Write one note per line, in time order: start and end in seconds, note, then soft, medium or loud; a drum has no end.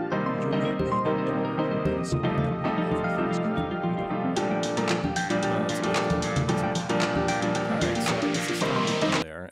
0.00 0.10 F4 medium
0.11 0.49 C3 medium
0.11 0.49 D#3 medium
0.11 0.49 G3 medium
0.11 0.24 G3 medium
0.11 0.49 A#3 medium
0.11 1.96 C4 medium
0.11 0.50 D#4 medium
0.11 1.96 A#4 medium
0.11 0.23 C5 medium
0.11 4.33 D#5 medium
0.26 0.37 C4 loud
0.26 0.32 C6 medium
0.39 0.50 G3 medium
0.52 0.70 C3 medium
0.52 0.71 D#3 medium
0.52 0.71 G3 medium
0.52 0.71 A#3 medium
0.52 0.57 D#4 medium
0.52 0.71 D#4 medium
0.52 0.59 D#5 medium
0.65 0.73 G3 medium
0.65 0.69 A#4 medium
0.79 0.90 G4 loud
0.79 0.89 C5 medium
0.79 high conga medium
0.92 1.00 G3 medium
0.92 1.02 C6 medium
1.05 1.55 C3 medium
1.05 1.55 D#3 medium
1.05 1.55 G3 medium
1.05 1.56 A#3 medium
1.05 1.56 D#4 medium
1.05 1.12 G4 medium
1.05 1.16 A#4 medium
1.18 1.30 G3 medium
1.18 1.29 C5 medium
1.32 1.43 C4 loud
1.45 1.57 G3 medium
1.45 1.55 A#4 medium
1.58 1.96 C3 medium
1.58 1.96 D#3 medium
1.58 1.96 G3 medium
1.58 1.96 A#3 medium
1.58 1.96 D#4 medium
1.58 1.63 D#4 medium
1.58 1.65 C5 medium
1.71 1.79 G3 medium
1.71 1.82 C5 medium
1.85 1.96 G4 loud
1.85 1.95 C5 medium
1.85 high conga medium
1.98 2.06 F3 medium
1.98 4.35 A3 medium
1.98 4.35 G4 medium
1.98 4.35 F5 medium
2.12 2.22 F4 loud
2.12 low conga medium
2.23 2.43 C3 medium
2.23 2.43 F3 medium
2.23 2.36 F3 medium
2.23 2.43 G3 medium
2.23 2.43 A3 medium
2.23 2.43 D#4 medium
2.23 2.35 F4 medium
2.38 2.49 A3 loud
2.38 2.45 F5 medium
2.38 low conga medium
2.51 2.63 F3 medium
2.64 3.14 C3 medium
2.64 3.14 F3 medium
2.64 3.15 G3 medium
2.64 3.15 A3 medium
2.64 2.69 C4 medium
2.64 3.15 D#4 loud
2.64 2.72 A4 medium
2.78 2.85 F3 medium
2.78 2.82 D#4 medium
2.91 3.02 D#4 loud
2.91 3.01 F4 medium
2.91 high conga medium
3.04 3.12 F3 medium
3.04 3.15 F5 medium
3.16 4.07 C3 medium
3.16 4.07 F3 medium
3.16 4.08 G3 medium
3.16 4.08 A3 medium
3.16 3.24 C4 medium
3.16 4.08 D#4 medium
3.16 3.29 F4 loud
3.31 3.43 F3 medium
3.31 3.41 F4 medium
3.45 3.55 A3 medium
3.57 3.65 G3 medium
3.57 3.68 D#4 medium
3.57 high conga medium
3.71 3.76 G3 medium
3.71 3.78 F4 medium
3.83 3.92 F3 loud
3.83 3.94 F4 medium
3.98 4.07 F4 medium
3.98 4.08 F4 medium
4.10 4.29 C3 medium
4.10 4.29 F3 medium
4.10 4.29 G3 medium
4.10 4.29 A3 medium
4.10 4.15 D#4 medium
4.10 4.29 F4 medium
4.24 4.35 C4 medium
4.36 4.65 G1 medium
4.36 4.74 A#2 medium
4.36 4.74 F3 medium
4.36 4.49 F3 medium
4.36 4.74 G3 medium
4.36 4.74 A3 medium
4.36 4.74 D4 medium
4.36 4.47 G4 medium
4.36 8.58 F5 medium
4.36 8.58 A5 medium
4.36 closed hi-hat medium
4.36 riser medium
4.51 4.61 A3 loud
4.51 4.57 G5 medium
4.63 4.73 G2 medium
4.63 4.75 F3 medium
4.63 open hi-hat loud
4.77 4.95 A#2 medium
4.77 4.95 F3 medium
4.77 4.95 G3 medium
4.77 4.95 A3 medium
4.77 4.82 A#3 medium
4.77 4.96 D4 loud
4.77 4.84 A#4 medium
4.77 closed hi-hat soft
4.89 4.98 F3 medium
4.89 4.94 F4 loud
4.89 clap loud
4.89 closed hi-hat medium
5.04 5.15 D4 loud
5.04 5.14 G4 medium
5.04 high conga medium
5.16 5.35 G2 medium
5.16 5.25 F3 medium
5.16 5.27 G5 loud
5.16 open hi-hat loud
5.30 5.80 A#2 medium
5.30 5.80 F3 medium
5.30 5.80 G3 medium
5.30 5.37 D4 loud
5.30 5.81 D4 medium
5.30 5.41 F4 loud
5.30 closed hi-hat soft
5.43 5.62 G1 medium
5.43 5.55 F3 medium
5.43 5.54 G4 medium
5.43 closed hi-hat medium
5.58 5.68 A3 loud
5.69 5.79 G2 medium
5.69 5.82 F3 medium
5.69 5.80 F4 medium
5.69 open hi-hat loud
5.82 6.46 A#2 medium
5.82 6.46 F3 medium
5.82 6.46 G3 medium
5.82 6.46 A3 medium
5.82 5.88 A#3 medium
5.82 6.47 D4 loud
5.82 5.90 G4 medium
5.82 closed hi-hat medium
5.96 6.04 F3 medium
5.96 6.07 G4 medium
5.96 clap loud
5.96 closed hi-hat medium
6.10 6.21 D4 loud
6.10 6.20 G4 medium
6.10 closed hi-hat soft
6.10 high conga medium
6.22 6.41 G2 medium
6.22 6.30 F3 medium
6.22 open hi-hat loud
6.36 6.47 F4 loud
6.36 closed hi-hat medium
6.36 low conga medium
6.48 6.68 A#2 medium
6.48 6.68 F3 medium
6.48 6.61 F3 medium
6.48 6.68 G3 medium
6.48 6.68 A3 medium
6.48 6.68 D4 loud
6.48 6.60 G4 medium
6.48 closed hi-hat medium
6.63 6.74 A3 loud
6.63 6.70 G5 medium
6.75 6.85 G2 medium
6.75 6.87 F3 medium
6.75 open hi-hat loud
6.89 7.39 A#2 medium
6.89 7.40 F3 medium
6.89 7.40 G3 medium
6.89 6.94 A#3 medium
6.89 7.40 D4 loud
6.89 6.96 A#4 medium
6.89 muted slap bass stroke soft
6.89 closed hi-hat soft
7.01 7.12 G1 medium
7.01 7.10 F3 medium
7.01 7.06 F4 loud
7.01 clap loud
7.01 closed hi-hat medium
7.15 7.27 D4 loud
7.15 7.26 G4 medium
7.15 high conga medium
7.28 7.47 G2 medium
7.28 7.37 F3 medium
7.28 7.39 G5 loud
7.28 open hi-hat loud
7.42 8.58 A#2 medium
7.42 8.58 F3 medium
7.42 8.59 G3 medium
7.42 7.49 D4 loud
7.42 8.59 D4 medium
7.42 7.53 F4 loud
7.42 closed hi-hat soft
7.55 7.74 G1 medium
7.55 7.67 F3 medium
7.55 7.66 G4 medium
7.55 closed hi-hat medium
7.69 7.80 A3 loud
7.81 7.92 G2 medium
7.81 7.94 F3 medium
7.81 7.93 F4 medium
7.81 open hi-hat loud
7.81 high conga medium
7.95 8.00 A#3 medium
7.95 8.02 G4 medium
7.95 closed hi-hat soft
8.08 8.18 G1 medium
8.08 8.16 F3 medium
8.08 8.19 G4 medium
8.08 clap loud
8.08 closed hi-hat medium
8.22 8.33 D4 loud
8.22 8.32 G4 medium
8.22 closed hi-hat soft
8.34 8.54 G2 loud
8.34 8.43 F3 medium
8.34 open hi-hat loud
8.48 8.59 F4 medium
8.48 closed hi-hat medium
8.61 8.89 C2 medium
8.61 8.99 C3 medium
8.61 8.99 D#3 medium
8.61 8.99 G3 medium
8.61 8.73 G3 medium
8.61 8.99 A#3 medium
8.61 9.22 C4 medium
8.61 8.99 D#4 medium
8.61 9.22 A#4 medium
8.61 8.72 C5 medium
8.61 9.22 D#5 medium
8.61 closed hi-hat medium
8.76 8.86 C4 loud
8.76 8.82 C6 medium
8.87 8.98 C3 medium
8.87 9.00 G3 medium
8.87 open hi-hat loud
9.01 9.20 C3 medium
9.01 9.20 D#3 medium
9.01 9.20 G3 medium
9.01 9.20 A#3 medium
9.01 9.20 D#4 loud
9.01 9.07 D#4 medium
9.01 9.09 D#5 medium
9.01 closed hi-hat soft
9.14 9.22 G3 medium
9.14 9.19 A#4 loud
9.14 clap loud
9.14 closed hi-hat medium